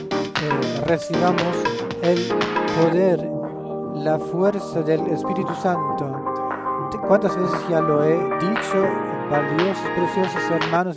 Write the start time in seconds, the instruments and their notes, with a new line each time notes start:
0.11 fingered electric bass A#1, electric grand piano D#3 G3 A#3 D4 G4, open hi-hat, cabasa
0.25 muted fingered electric bass stroke, closed hi-hat, cabasa
0.36 fingered electric bass D#2, kick, clap, closed hi-hat
0.50 electric grand piano D#3 G3 A#3 D4 G4, closed hi-hat, high woodblock
0.62 fingered electric bass A#2, soft synth lead D#5, open hi-hat, cabasa
0.76 soft synth lead D5, closed hi-hat, cabasa
0.88 fingered electric bass A#1, kick, closed hi-hat, cabasa
1.02 closed hi-hat
1.13 fingered electric bass A#2, electric grand piano F3 G#3 A#3 D#4 G4, open hi-hat, cabasa
1.27 closed hi-hat, high conga, cabasa
1.39 fingered electric bass A#1, soft synth lead C5, kick, clap, closed hi-hat, cabasa
1.52 electric grand piano F3 G#3 A#3 D#4 G#4, closed hi-hat
1.65 fingered electric bass A#2, soft synth lead A#4, open hi-hat, high conga, cabasa, high woodblock
1.79 closed hi-hat, low conga, cabasa
1.90 fingered electric bass A#1, kick, closed hi-hat, cabasa
2.04 clap, open hi-hat
2.16 fingered electric bass A#2, open hi-hat, cabasa
2.30 electric grand piano F3 G#3 A#3 D#4 G#4, muted fingered electric bass stroke, closed hi-hat
2.42 fingered electric bass A#1, kick, clap, closed hi-hat
2.55 electric grand piano F3 G#3 A#3 D#4 G#4, closed hi-hat, high woodblock
2.68 fingered electric bass A#2, open hi-hat, cabasa
2.81 closed hi-hat, high conga, cabasa
2.92 fingered electric bass D#2, electric grand piano D#3 G3 A#3 G4 D5, string machine G4 D6, cabasa
3.18 clean electric guitar D#4 G4 D5
3.33 high conga, cabasa
3.44 clap, cabasa
3.70 clean electric guitar D#4 G4 D5
3.83 low conga, cabasa
3.96 cabasa
4.09 high conga
4.21 clean electric guitar D#4 G4 D5, cabasa
4.36 cabasa
4.47 clap
4.60 clean electric guitar D#4 G4 D5
4.72 high conga, cabasa
4.86 cabasa
4.97 fingered electric bass G#1, electric grand piano D#3 G#3 C4 G5, string machine G5 C6, cabasa
5.24 clean electric guitar G4 G#4 C5, cabasa
5.38 high conga, cabasa
5.49 clap, cabasa
5.75 clean electric guitar G4 G#4 C5, cabasa
5.89 low conga, cabasa
6.01 cabasa
6.14 clap, high conga
6.26 clean electric guitar G4 G#4 C5, cabasa
6.41 cabasa
6.52 clap
6.66 clean electric guitar G4 G#4 C5
6.78 high conga, cabasa
6.92 cabasa
7.02 fingered electric bass D#2, electric grand piano D#3 G3 A#3 G4 D5, string machine G4 D6, cabasa
7.29 clean electric guitar D#4 G4 D5, cabasa
7.42 high conga, cabasa
7.54 clap, cabasa
7.80 clean electric guitar D#4 G4 D5, cabasa
7.94 low conga, cabasa
8.05 cabasa
8.19 high conga
8.31 clean electric guitar D#4 G4 D5, cabasa
8.44 cabasa
8.57 clap
8.71 clean electric guitar D#4 G4 D5
8.82 fingered electric bass A#1, electric grand piano F3 G#3 A#3 D#4 G#4, clean electric guitar D#4 G#4 A#4, string machine G#4 A#5, high conga, cabasa
8.97 cabasa
9.08 cabasa
9.33 clean electric guitar D#4 G#4 A#4, cabasa
9.47 high conga, cabasa
9.59 clap, cabasa
9.85 clean electric guitar D#4 G#4 A#4, cabasa
9.98 low conga, cabasa
10.11 cabasa
10.24 clap, high conga
10.36 clean electric guitar D#4 G#4 A#4, cabasa
10.50 cabasa
10.62 clap, cabasa